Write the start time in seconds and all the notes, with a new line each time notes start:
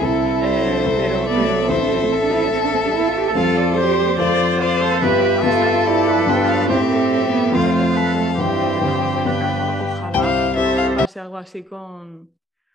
0.01 C2 C4 E4 A4 E5
0.45 C5
0.67 D4
0.85 C2 C4 E4 A4
1.28 B3 D5
1.40 A3
1.49 G3
1.61 B3
1.69 A1 C4 E4 A4 C5
1.82 D4
1.92 C4
2.03 A3
2.12 C4 A4
2.23 D4
2.33 E4
2.44 D4
2.53 C4
2.64 D4
2.74 C4
2.86 D4
2.94 E4
3.08 F4
3.17 G4
3.28 A4
3.35 F2 C4 F4 A4 F5
3.57 D5
3.77 G4 C5
4.18 F2 C4 F4 A4 C5 D5
4.61 C5 D5 F5
4.81 A4 C5
5.02 G2 B3 F4 G4 B4 E5
5.24 B4
5.43 G2 B3 F4 G4 A4
5.86 E4 G4 D5
6.07 B4
6.27 G2 B3 D4 F4 G4 G5
6.49 F5
6.68 A2 C4 E4 G4 C5 E5
6.91 A4
7.11 A4 E5
7.32 B3
7.52 F2 A3 C4 F4 A4 C5 F5
7.76 F5
7.96 A4 B4
8.17 A3 A4
8.38 G2 E3 C4 D4 G4 C5 G5
8.81 G2 D3 C4 D4 G4
9.25 G2 B3 D4 G4 B4 G5
10.13 C2 C3 E4 G4 C5 G5
10.24 F5
10.56 C4 E4 G4 A4 C5 E5
10.78 F5
10.98 C2 C3 G4 C5 E5